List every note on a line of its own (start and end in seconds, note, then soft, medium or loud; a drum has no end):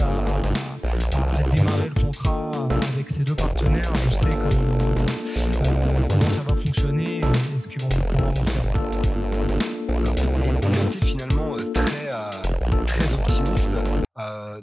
0.00 0.41 G1 medium
0.00 0.27 A#3 medium
0.00 0.27 D4 medium
0.00 0.27 F4 medium
0.00 0.27 A4 loud
0.27 snare medium
0.44 0.53 G1 loud
0.44 snare medium
0.55 snare loud
0.55 closed hi-hat medium
0.83 1.10 A#1 loud
1.00 closed hi-hat medium
1.12 1.54 C2 loud
1.12 closed hi-hat medium
1.57 1.82 G2 medium
1.57 closed hi-hat medium
1.68 1.84 A#3 medium
1.68 1.84 D4 medium
1.68 1.84 F4 medium
1.68 1.84 A4 medium
1.68 snare loud
1.68 closed hi-hat medium
1.96 2.06 A#3 medium
1.96 2.06 D4 medium
1.96 2.06 F4 medium
1.96 2.06 A4 medium
1.96 kick loud
1.96 snare soft
2.13 closed hi-hat soft
2.25 2.66 A#3 medium
2.25 2.66 D4 medium
2.25 2.66 F4 medium
2.25 2.66 A4 medium
2.25 kick loud
2.25 closed hi-hat medium
2.53 snare medium
2.70 2.80 A#1 loud
2.70 2.81 A#3 medium
2.70 2.81 D4 medium
2.70 2.81 F4 medium
2.70 2.81 A4 loud
2.70 snare medium
2.82 snare loud
2.82 closed hi-hat medium
3.27 closed hi-hat medium
3.38 3.52 F1 loud
3.38 closed hi-hat medium
3.55 4.09 A#1 medium
3.66 3.76 A#3 medium
3.66 3.76 D4 medium
3.66 3.76 F4 medium
3.66 3.76 A4 medium
3.66 kick medium
3.83 closed hi-hat medium
3.95 snare loud
3.95 closed hi-hat medium
4.11 4.49 G1 medium
4.23 6.18 A#3 loud
4.23 6.18 D4 medium
4.23 6.18 F4 medium
4.23 6.18 A4 loud
4.23 kick loud
4.31 closed hi-hat soft
4.51 4.94 G1 loud
4.51 kick loud
4.51 closed hi-hat medium
4.80 snare soft
4.96 5.06 G1 loud
4.96 snare medium
5.08 snare loud
5.08 closed hi-hat medium
5.36 5.62 A#1 medium
5.53 closed hi-hat medium
5.64 6.07 C2 medium
5.64 closed hi-hat medium
6.09 6.35 G2 loud
6.09 closed hi-hat medium
6.21 6.37 A#3 medium
6.21 6.37 D4 medium
6.21 6.37 F4 medium
6.21 6.37 A4 medium
6.21 snare loud
6.21 closed hi-hat medium
6.27 snare medium
6.30 snare medium
6.38 snare soft
6.49 6.59 A#3 medium
6.49 6.59 D4 medium
6.49 6.59 F4 medium
6.49 6.59 A4 medium
6.49 kick loud
6.66 closed hi-hat soft
6.77 7.19 A#3 medium
6.77 7.19 D4 medium
6.77 7.19 F4 medium
6.77 7.19 A4 medium
6.77 kick loud
6.77 closed hi-hat medium
7.06 snare soft
7.22 7.32 A#1 medium
7.22 7.33 A#3 medium
7.22 7.33 D4 medium
7.22 7.33 F4 medium
7.22 7.33 A4 medium
7.22 snare soft
7.34 snare loud
7.34 closed hi-hat medium
7.40 closed hi-hat medium
7.43 closed hi-hat soft
7.79 closed hi-hat medium
7.90 8.33 F1 loud
7.90 closed hi-hat medium
8.18 8.29 A#3 medium
8.18 8.29 D4 medium
8.18 8.29 F4 medium
8.18 8.29 A4 loud
8.18 kick medium
8.35 8.61 A#1 loud
8.35 closed hi-hat medium
8.47 snare loud
8.47 closed hi-hat medium
8.64 9.02 G1 medium
8.75 10.71 A#3 loud
8.75 10.71 D4 medium
8.75 10.71 F4 medium
8.75 10.71 A4 loud
8.75 kick loud
8.92 closed hi-hat soft
9.04 9.46 G1 loud
9.04 kick loud
9.04 closed hi-hat medium
9.32 snare soft
9.49 9.59 G1 medium
9.49 snare soft
9.60 snare loud
9.60 closed hi-hat medium
9.88 10.15 A#1 medium
10.06 closed hi-hat medium
10.17 10.59 C2 loud
10.17 closed hi-hat medium
10.62 10.88 G2 medium
10.62 closed hi-hat soft
10.74 10.90 A#3 medium
10.74 10.90 D4 medium
10.74 10.90 F4 medium
10.74 10.90 A4 medium
10.74 snare loud
10.74 closed hi-hat medium
10.91 snare soft
11.02 11.12 A#3 medium
11.02 11.12 D4 medium
11.02 11.12 F4 medium
11.02 11.12 A4 medium
11.02 kick loud
11.19 closed hi-hat soft
11.30 11.72 A#3 medium
11.30 11.72 D4 medium
11.30 11.72 F4 medium
11.30 11.72 A4 medium
11.30 kick loud
11.30 closed hi-hat medium
11.59 snare soft
11.75 11.85 A#1 loud
11.75 11.87 A#3 medium
11.75 11.87 D4 medium
11.75 11.87 F4 medium
11.75 11.87 A4 medium
11.75 snare soft
11.87 snare loud
11.87 closed hi-hat medium
12.32 closed hi-hat medium
12.44 12.58 F1 loud
12.44 closed hi-hat medium
12.61 13.15 A#1 loud
12.72 12.82 A#3 medium
12.72 12.82 D4 medium
12.72 12.82 F4 medium
12.72 12.82 A4 loud
12.72 kick medium
12.89 closed hi-hat soft
13.00 snare loud
13.00 closed hi-hat medium
13.17 13.55 G1 medium
13.28 14.05 A#3 medium
13.28 14.05 D4 medium
13.28 14.05 F4 medium
13.28 14.05 A4 loud
13.28 kick loud
13.46 closed hi-hat soft
13.57 13.99 G1 medium
13.57 kick loud
13.57 closed hi-hat medium
13.86 snare medium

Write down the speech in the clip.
à, démarrer le contrat avec ces deux partenaires. Je sais que comment ça va fonctionner et, et ce qu'ils vont pouvoir m'offrir. Et on était finalement très très optimiste euh,